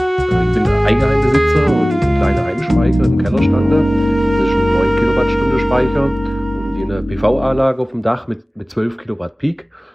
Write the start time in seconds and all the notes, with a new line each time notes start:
Already playing: F#4 F#5
0.18 cajon bass, maracas
0.31 A#1, cajon slap, low conga, maracas
0.53 cajon slap, maracas
0.65 G#1 G#4 G#5, cajon bass, maracas
0.88 maracas
0.99 cajon bass, maracas
1.22 cajon slap, maracas
1.34 D#2 G#4 G#5, cajon slap, maracas
1.56 high conga, maracas
1.66 F3 G#3 B3 D#4 F#4 F#5, cajon bass, low conga, maracas
1.90 F4 F5, cajon slap, maracas
2.01 C#2, cajon slap, high conga, maracas
2.23 cajon bass, maracas
2.36 low conga, maracas
2.58 cajon slap, high conga, maracas
2.68 B1 E3 G#3 B3 D#4, cajon slap, maracas
2.74 F3
2.92 maracas
3.03 F1, cajon slap, low conga, maracas
3.26 cajon bass, cajon slap, maracas
3.32 G#3 A#3
3.37 F#1 C#4 A#4 A#5, cajon bass, cajon slap, high conga
3.43 D#4